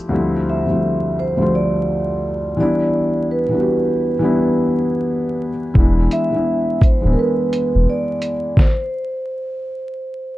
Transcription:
0.00 0.10 F3 medium
0.00 0.11 G3 medium
0.00 0.12 A3 medium
0.00 0.12 C4 medium
0.00 0.12 G4 medium
0.09 0.62 D2 medium
0.09 0.62 F3 medium
0.09 0.63 G3 medium
0.09 0.63 A3 medium
0.13 0.64 C4 medium
0.13 0.65 E4 medium
0.49 1.20 E5 medium
0.66 1.31 D2 medium
0.66 1.31 F3 medium
0.66 1.32 G3 medium
0.66 1.32 A3 medium
0.70 1.33 C4 medium
0.70 1.34 E4 medium
1.19 1.54 C5 medium
1.37 2.57 D2 medium
1.37 2.57 F3 medium
1.37 2.56 G3 medium
1.37 2.58 A3 medium
1.41 2.59 C4 medium
1.41 2.59 F4 medium
1.55 2.59 D5 medium
2.57 3.41 E3 medium
2.57 3.42 G3 medium
2.57 3.43 B3 medium
2.57 3.25 D5 medium
2.61 3.44 D4 medium
2.61 3.44 E4 medium
3.31 5.37 B4 medium
3.49 4.13 E3 medium
3.49 4.14 G3 medium
3.49 4.15 B3 medium
3.53 4.15 D4 medium
3.53 3.57 F#4 medium
3.61 4.19 G4 medium
4.19 5.48 E3 medium
4.19 5.49 G3 medium
4.19 5.49 B3 medium
4.23 5.50 D4 medium
4.23 5.51 E4 medium
5.74 6.08 E1 loud
5.74 6.27 E3 medium
5.74 6.27 G#3 medium
5.74 6.28 B3 medium
5.74 kick medium
5.79 6.29 D4 medium
5.79 6.30 E4 medium
6.11 6.84 E5 loud
6.11 closed hi-hat medium
6.30 6.95 E3 medium
6.30 6.96 G#3 medium
6.30 6.97 B3 medium
6.35 6.97 D4 medium
6.35 6.98 E4 medium
6.82 7.13 C5 medium
6.82 kick medium
6.82 closed hi-hat medium
7.01 7.16 D1 medium
7.01 8.30 E3 medium
7.01 8.31 G#3 medium
7.01 8.31 B3 medium
7.05 8.32 D4 medium
7.05 8.33 E4 medium
7.13 7.17 A#4 medium
7.19 7.90 B4 medium
7.53 closed hi-hat medium
7.75 7.86 E1 medium
7.89 8.61 D5 medium
8.22 closed hi-hat medium
8.57 10.38 C5 medium
8.57 kick medium
8.57 snare medium

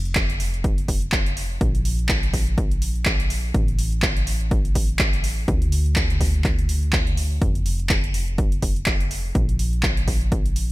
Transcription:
0.00 1.59 F1 medium
0.05 closed hi-hat soft
0.15 kick loud
0.15 clap loud
0.15 closed hi-hat medium
0.30 closed hi-hat medium
0.40 open hi-hat loud
0.54 closed hi-hat soft
0.64 kick loud
0.64 closed hi-hat medium
0.78 closed hi-hat medium
0.88 kick medium
0.88 open hi-hat loud
1.02 closed hi-hat soft
1.12 kick loud
1.12 clap loud
1.12 closed hi-hat medium
1.26 closed hi-hat medium
1.37 open hi-hat loud
1.61 3.52 A#1 medium
1.61 kick loud
1.61 closed hi-hat medium
1.75 closed hi-hat soft
1.85 open hi-hat loud
1.99 closed hi-hat soft
2.09 kick loud
2.09 clap loud
2.09 closed hi-hat medium
2.23 closed hi-hat medium
2.34 kick medium
2.34 open hi-hat loud
2.47 closed hi-hat soft
2.58 kick loud
2.58 closed hi-hat medium
2.71 closed hi-hat medium
2.82 open hi-hat loud
2.96 closed hi-hat soft
3.05 kick loud
3.05 clap loud
3.05 closed hi-hat medium
3.20 closed hi-hat medium
3.30 open hi-hat loud
3.54 5.46 A1 medium
3.54 kick loud
3.54 closed hi-hat medium
3.68 closed hi-hat soft
3.79 open hi-hat loud
3.92 closed hi-hat soft
4.02 kick loud
4.02 clap loud
4.02 closed hi-hat medium
4.17 closed hi-hat medium
4.27 open hi-hat loud
4.41 closed hi-hat soft
4.51 kick loud
4.51 closed hi-hat medium
4.65 closed hi-hat soft
4.75 kick medium
4.75 open hi-hat loud
4.89 closed hi-hat soft
4.99 kick loud
4.99 clap loud
4.99 closed hi-hat medium
5.13 closed hi-hat soft
5.24 open hi-hat loud
5.48 7.40 D2 medium
5.48 kick loud
5.48 closed hi-hat medium
5.62 closed hi-hat soft
5.72 open hi-hat loud
5.86 closed hi-hat soft
5.96 kick loud
5.96 clap loud
5.96 closed hi-hat medium
6.10 closed hi-hat soft
6.21 kick medium
6.21 open hi-hat loud
6.34 closed hi-hat soft
6.44 kick loud
6.44 clap medium
6.44 closed hi-hat medium
6.59 closed hi-hat soft
6.69 open hi-hat loud
6.83 closed hi-hat soft
6.93 kick loud
6.93 clap loud
6.93 closed hi-hat medium
7.07 closed hi-hat soft
7.17 open hi-hat loud
7.42 9.33 F1 medium
7.42 kick loud
7.42 closed hi-hat medium
7.55 closed hi-hat soft
7.66 open hi-hat loud
7.80 closed hi-hat soft
7.89 kick loud
7.89 clap loud
7.89 closed hi-hat medium
8.04 closed hi-hat soft
8.14 open hi-hat loud
8.28 closed hi-hat soft
8.38 kick loud
8.38 closed hi-hat medium
8.52 closed hi-hat soft
8.62 kick medium
8.62 open hi-hat loud
8.76 closed hi-hat soft
8.86 kick loud
8.86 clap loud
8.86 closed hi-hat medium
9.01 closed hi-hat soft
9.11 open hi-hat loud
9.35 10.71 A#1 medium
9.35 kick loud
9.35 closed hi-hat medium
9.49 closed hi-hat soft
9.59 open hi-hat loud
9.73 closed hi-hat soft
9.83 kick loud
9.83 clap loud
9.83 closed hi-hat medium
9.97 closed hi-hat medium
10.08 kick medium
10.08 open hi-hat loud
10.21 closed hi-hat soft
10.32 kick loud
10.32 closed hi-hat medium
10.46 closed hi-hat soft
10.56 open hi-hat loud

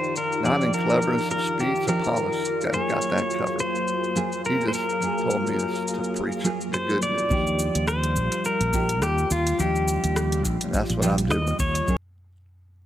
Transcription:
0.00 2.69 D#3 medium
0.00 7.27 F4 medium
0.00 2.69 G4 medium
0.00 0.17 C5 medium
0.00 2.69 D5 medium
0.00 shaker soft
0.16 0.46 A#4 medium
0.16 shaker medium
0.32 shaker soft
0.43 1.84 F3 medium
0.43 1.84 D4 medium
0.43 1.85 D#4 medium
0.43 1.85 G4 medium
0.43 0.72 D5 medium
0.43 shaker soft
0.61 shaker soft
0.73 1.30 A#4 medium
0.73 shaker medium
0.90 shaker soft
1.02 shaker soft
1.18 shaker soft
1.31 1.60 A#4 medium
1.31 shaker medium
1.47 shaker soft
1.59 1.88 G4 medium
1.59 shaker soft
1.76 shaker soft
1.87 1.99 F3 medium
1.87 1.99 D4 medium
1.87 1.99 D#4 medium
1.87 1.99 G4 loud
1.87 2.76 A#4 medium
1.87 shaker medium
2.04 shaker soft
2.16 shaker soft
2.33 shaker soft
2.45 shaker medium
2.61 shaker soft
2.72 4.12 F#3 medium
2.72 7.26 F#3 medium
2.72 4.13 A#3 medium
2.72 7.26 A#3 medium
2.72 4.13 F4 medium
2.72 7.27 G#4 medium
2.72 4.14 G#4 medium
2.72 3.60 C#5 medium
2.72 shaker soft
2.89 shaker soft
3.02 shaker medium
3.18 shaker soft
3.30 shaker soft
3.47 shaker soft
3.59 4.41 C5 medium
3.59 shaker medium
3.75 shaker soft
3.88 shaker soft
4.04 shaker soft
4.15 4.27 F#3 medium
4.15 4.27 A#3 medium
4.15 4.28 F4 medium
4.15 4.28 G#4 medium
4.15 shaker medium
4.32 shaker soft
4.45 4.68 A#4 medium
4.45 shaker soft
4.61 shaker soft
4.68 4.74 C5 medium
4.74 6.70 A#4 medium
4.74 shaker medium
4.89 shaker soft
5.00 6.41 F#3 medium
5.00 6.41 A#3 medium
5.00 6.42 F4 medium
5.00 6.42 G#4 medium
5.00 shaker soft
5.18 shaker soft
5.30 shaker medium
5.47 shaker soft
5.59 shaker soft
5.75 shaker soft
5.88 shaker medium
6.04 shaker soft
6.16 shaker soft
6.32 shaker soft
6.44 6.56 F#3 medium
6.44 6.56 A#3 medium
6.44 6.56 F4 medium
6.44 6.57 G#4 medium
6.44 shaker medium
6.61 shaker soft
6.74 7.00 C5 medium
6.74 shaker soft
6.90 shaker soft
7.02 7.88 D5 loud
7.02 shaker medium
7.18 shaker soft
7.29 7.67 D#2 loud
7.29 8.70 F3 medium
7.29 11.84 G3 medium
7.29 8.70 D4 medium
7.29 8.71 D#4 medium
7.29 11.97 F4 medium
7.29 8.71 G4 medium
7.29 kick loud
7.29 shaker soft
7.47 shaker soft
7.59 shaker medium
7.75 8.17 D#2 medium
7.75 closed hi-hat medium
7.75 shaker soft
7.87 8.47 C5 loud
7.87 cross-stick loud
7.87 shaker soft
8.04 closed hi-hat soft
8.04 shaker soft
8.16 8.27 A#1 medium
8.16 shaker medium
8.32 closed hi-hat medium
8.32 shaker soft
8.45 9.04 A#4 loud
8.45 shaker soft
8.60 9.02 A#1 medium
8.60 closed hi-hat soft
8.60 shaker soft
8.73 8.84 F3 medium
8.73 8.85 D4 medium
8.73 8.85 D#4 medium
8.73 8.85 G4 loud
8.73 kick loud
8.73 shaker medium
8.89 closed hi-hat medium
8.89 shaker soft
9.02 9.23 D#2 medium
9.02 9.32 G4 medium
9.02 cross-stick loud
9.02 shaker soft
9.18 shaker soft
9.31 9.51 D#2 medium
9.31 9.60 F4 medium
9.31 shaker medium
9.47 closed hi-hat medium
9.47 shaker soft
9.58 9.96 D#2 medium
9.58 10.98 F3 medium
9.58 10.99 D4 medium
9.58 10.99 D#4 medium
9.58 10.41 G4 medium
9.58 11.00 G4 medium
9.58 shaker soft
9.76 shaker soft
9.88 shaker medium
10.04 10.45 D#2 loud
10.04 closed hi-hat medium
10.04 shaker soft
10.16 cross-stick loud
10.16 shaker soft
10.32 closed hi-hat soft
10.32 shaker soft
10.45 10.56 A#1 loud
10.45 kick medium
10.45 shaker medium
10.61 closed hi-hat medium
10.61 shaker soft
10.73 kick medium
10.73 shaker soft
10.90 11.31 A#1 medium
10.90 closed hi-hat soft
10.90 shaker soft
11.01 11.13 F3 medium
11.01 11.13 D4 medium
11.01 11.14 D#4 medium
11.01 11.14 G4 loud
11.01 shaker medium
11.18 closed hi-hat medium
11.18 shaker soft
11.31 11.51 D#2 medium
11.31 11.59 D#5 loud
11.31 cross-stick loud
11.31 shaker soft
11.47 shaker soft
11.59 11.80 D#2 medium
11.59 11.97 C#5 loud
11.59 kick loud
11.59 shaker medium
11.75 closed hi-hat medium
11.75 shaker soft
11.86 11.97 F#2 medium
11.86 11.97 A#2 medium
11.86 11.97 F#3 medium
11.86 11.97 G#3 medium
11.86 11.97 A#3 medium
11.86 11.97 F4 medium
11.86 11.97 G#4 medium
11.86 kick loud
11.86 shaker soft

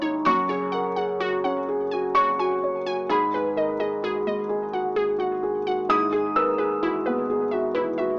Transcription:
0.00 0.26 G#1 medium
0.00 0.21 G#2 medium
0.00 0.28 C#4 medium
0.00 0.02 D#4 medium
0.00 0.25 D#4 medium
0.00 0.27 E4 medium
0.00 0.27 C#5 medium
0.00 0.16 C#5 medium
0.00 0.21 B5 loud
0.24 3.12 F#1 medium
0.24 3.07 F#2 medium
0.24 0.39 F#4 loud
0.24 2.12 C#6 medium
0.49 0.87 G#4 medium
0.49 0.63 C#5 medium
0.72 0.97 A#4 soft
0.72 0.86 F#5 medium
0.96 1.35 G#4 soft
0.96 1.11 F#5 medium
1.20 1.35 F#4 loud
1.20 1.58 F#4 soft
1.44 1.82 C#4 soft
1.44 1.58 F#5 medium
1.69 2.06 G#4 medium
1.91 2.31 F#4 soft
1.91 2.06 G#5 medium
2.15 2.30 F#4 loud
2.15 2.54 C#5 soft
2.15 3.06 C#6 medium
2.39 2.77 F#4 medium
2.39 2.54 G#5 medium
2.64 3.01 C#5 medium
2.86 3.10 F#4 soft
2.86 3.01 G#5 medium
3.09 8.19 G#1 medium
3.09 5.86 G#2 medium
3.09 3.24 G#4 medium
3.09 5.86 B5 medium
3.34 3.71 G#4 soft
3.34 3.48 B4 medium
3.56 3.80 A#4 soft
3.56 3.71 D#5 medium
3.79 4.17 G#4 medium
3.79 3.94 D#5 medium
4.02 4.40 F#4 soft
4.02 4.18 G#4 medium
4.27 4.64 G#3 medium
4.27 4.41 D#5 medium
4.49 4.87 G#4 medium
4.73 5.11 F#4 medium
4.73 4.88 F#5 medium
4.96 5.34 G#4 soft
4.96 5.11 G#4 medium
5.19 5.57 F#4 medium
5.19 5.34 F#5 medium
5.43 5.80 G#4 medium
5.67 5.90 F#4 soft
5.67 5.81 F#5 medium
5.89 8.19 G#2 medium
5.89 6.04 E4 loud
5.89 6.33 D#6 loud
6.12 6.50 G#4 medium
6.12 6.27 G#4 medium
6.36 6.59 A#4 soft
6.36 6.50 B4 medium
6.36 7.71 E6 medium
6.58 6.96 G#4 medium
6.58 6.73 B4 medium
6.82 6.97 E4 loud
6.82 7.20 F#4 medium
7.06 7.44 B3 medium
7.06 7.20 B4 medium
7.30 7.66 G#4 medium
7.51 7.89 F#4 medium
7.51 7.65 E5 medium
7.74 7.89 E4 medium
7.74 8.11 B4 medium
7.98 8.19 F#4 medium
7.98 8.12 E5 medium

